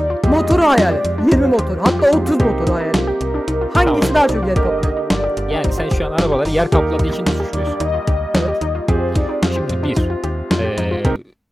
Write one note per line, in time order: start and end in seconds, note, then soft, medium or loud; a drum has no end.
0.00 0.15 D#2 loud
0.00 0.20 G3 medium
0.00 0.20 A#3 medium
0.00 0.21 A#3 medium
0.00 0.20 D#4 medium
0.00 0.21 D#4 medium
0.00 0.20 G4 medium
0.00 6.68 G4 medium
0.00 0.24 D5 loud
0.10 0.19 F4 medium
0.23 0.61 F2 loud
0.23 4.39 C3 medium
0.23 2.38 F3 medium
0.23 2.38 G#3 medium
0.23 2.09 G#3 medium
0.23 2.09 C4 medium
0.23 2.38 F4 medium
0.23 2.09 F4 medium
0.23 0.42 G4 loud
0.23 2.09 G4 medium
0.23 0.79 D#5 loud
0.23 kick loud
0.23 closed hi-hat medium
0.51 0.60 D#4 medium
0.51 kick medium
0.51 closed hi-hat medium
0.64 0.73 D#4 medium
0.77 0.97 F2 loud
0.77 0.87 F4 medium
0.77 1.33 D5 loud
0.77 snare loud
0.77 closed hi-hat medium
0.91 1.10 G4 medium
1.05 1.24 F2 loud
1.05 closed hi-hat medium
1.18 1.28 D4 medium
1.32 1.51 F2 loud
1.32 1.41 D#4 medium
1.32 1.87 C5 loud
1.32 kick medium
1.32 closed hi-hat medium
1.45 1.55 F4 medium
1.59 1.78 D#2 medium
1.59 1.77 G4 medium
1.59 closed hi-hat medium
1.86 2.05 F2 loud
1.86 1.95 F4 medium
1.86 2.23 G4 medium
1.86 snare loud
1.86 closed hi-hat medium
1.99 2.09 G4 medium
2.13 2.32 F2 loud
2.13 2.40 G#3 soft
2.13 2.38 C4 soft
2.13 2.22 D#4 medium
2.13 2.40 F4 soft
2.13 2.38 G4 medium
2.13 closed hi-hat medium
2.26 2.36 F4 medium
2.40 2.78 C2 loud
2.40 4.39 D#3 medium
2.40 6.68 A#3 medium
2.40 3.72 A#3 medium
2.40 3.72 C4 medium
2.40 4.39 D#4 medium
2.40 3.72 D#4 medium
2.40 2.59 G4 loud
2.40 3.72 G4 medium
2.40 kick loud
2.40 closed hi-hat medium
2.67 2.76 D#4 medium
2.67 kick medium
2.67 closed hi-hat medium
2.80 2.90 D#4 medium
2.94 3.13 C2 medium
2.94 3.03 F4 medium
2.94 snare loud
2.94 closed hi-hat medium
3.07 3.26 G4 medium
3.21 3.40 C2 medium
3.21 3.74 A#4 loud
3.21 closed hi-hat medium
3.34 3.44 D4 medium
3.48 3.67 C2 loud
3.48 3.57 D#4 medium
3.48 closed hi-hat medium
3.61 3.71 F4 medium
3.75 3.94 A#1 medium
3.75 4.55 A#3 soft
3.75 4.56 C4 soft
3.75 4.56 D#4 soft
3.75 3.94 G4 medium
3.75 4.55 G4 medium
3.75 4.03 A#4 loud
3.75 kick medium
3.75 closed hi-hat medium
4.02 4.21 C2 loud
4.02 4.11 F4 medium
4.02 4.30 C5 loud
4.02 snare loud
4.02 closed hi-hat medium
4.16 4.25 G4 medium
4.29 4.58 C2 loud
4.29 4.38 D#4 medium
4.29 4.41 D5 loud
4.29 closed hi-hat medium
4.43 4.52 F4 medium
4.56 4.94 G1 loud
4.56 6.70 D3 medium
4.56 6.68 D3 medium
4.56 6.68 A#3 medium
4.56 4.75 G4 loud
4.56 6.68 G4 medium
4.56 6.68 A#4 medium
4.56 5.12 D#5 loud
4.56 kick loud
4.56 closed hi-hat medium
4.83 4.92 D#4 medium
4.83 kick medium
4.83 closed hi-hat medium
4.97 5.06 D#4 medium
5.10 5.29 G1 loud
5.10 5.20 F4 medium
5.10 5.66 D5 loud
5.10 snare loud
5.10 closed hi-hat medium
5.24 5.42 G4 medium
5.37 5.56 G1 loud
5.37 closed hi-hat medium
5.51 5.60 D4 medium
5.64 5.83 G1 loud
5.64 5.74 D#4 medium
5.64 6.20 C5 loud
5.64 kick medium
5.64 closed hi-hat medium
5.78 5.87 F4 medium
5.91 6.10 F1 medium
5.91 6.10 G4 medium
5.91 kick medium
5.91 closed hi-hat medium
6.18 6.37 G1 loud
6.18 6.28 F4 medium
6.18 6.56 G4 medium
6.18 snare loud
6.18 closed hi-hat medium
6.32 6.41 G4 medium
6.45 6.64 G1 loud
6.45 6.55 D#4 medium
6.45 open hi-hat medium
6.59 6.68 F4 medium
6.72 7.10 D#2 loud
6.72 8.86 D#3 medium
6.72 8.86 G3 medium
6.72 8.86 A#3 medium
6.72 8.85 A#3 medium
6.72 8.85 D#4 medium
6.72 6.91 G4 loud
6.72 8.85 G4 medium
6.72 8.84 A#4 medium
6.72 kick loud
6.72 closed hi-hat medium
6.99 7.09 D#4 medium
6.99 kick medium
6.99 closed hi-hat medium
7.13 7.22 D#4 medium
7.26 7.45 D#2 loud
7.26 7.36 F4 medium
7.26 snare loud
7.26 closed hi-hat medium
7.40 7.59 G4 medium
7.53 7.72 D#2 loud
7.53 7.81 D5 loud
7.53 closed hi-hat medium
7.67 7.76 D4 medium
7.80 7.99 D#2 loud
7.80 7.90 D#4 medium
7.80 8.06 D#5 loud
7.80 closed hi-hat medium
7.94 8.03 F4 medium
8.07 8.26 D2 medium
8.07 8.26 G4 medium
8.07 8.91 D#5 loud
8.07 kick medium
8.07 closed hi-hat medium
8.34 8.53 D#2 loud
8.34 8.44 F4 medium
8.34 snare loud
8.34 closed hi-hat medium
8.48 8.57 G4 medium
8.61 8.80 D#2 medium
8.61 8.71 D#4 medium
8.61 closed hi-hat medium
8.75 8.84 F4 medium
8.88 9.26 F2 loud
8.88 11.16 C3 medium
8.88 10.88 F3 medium
8.88 10.88 G#3 medium
8.88 11.01 C4 medium
8.88 10.88 F4 medium
8.88 11.01 F4 medium
8.88 9.07 G4 loud
8.88 11.01 G4 medium
8.88 11.01 G#4 medium
8.88 9.16 C5 loud
8.88 kick loud
8.88 closed hi-hat medium
9.15 9.25 D#4 medium
9.15 9.43 D5 loud
9.15 kick medium
9.15 closed hi-hat medium
9.29 9.38 D#4 medium
9.42 9.61 F2 loud
9.42 9.52 F4 medium
9.42 10.74 C5 medium
9.42 snare loud
9.42 closed hi-hat medium
9.56 9.75 G4 medium
9.69 9.88 F2 loud
9.69 closed hi-hat medium
9.83 9.92 D4 medium
9.96 10.16 F2 loud
9.96 10.06 D#4 medium
9.96 kick medium
9.96 closed hi-hat medium
10.10 10.19 F4 medium
10.24 10.43 D#2 medium
10.24 10.42 G4 medium
10.24 closed hi-hat medium
10.51 10.70 F2 loud
10.51 10.60 F4 medium
10.51 snare loud
10.51 closed hi-hat medium
10.64 10.74 G4 medium
10.78 10.97 F2 loud
10.78 10.87 D#4 medium
10.78 closed hi-hat medium
10.91 11.01 F4 medium
11.05 11.16 C2 loud
11.05 11.16 D#3 medium
11.05 11.16 A#3 medium
11.05 11.16 C4 medium
11.05 11.16 D#4 medium
11.05 11.16 G4 loud
11.05 11.16 G4 medium
11.05 11.16 A#4 medium
11.05 kick loud
11.05 closed hi-hat medium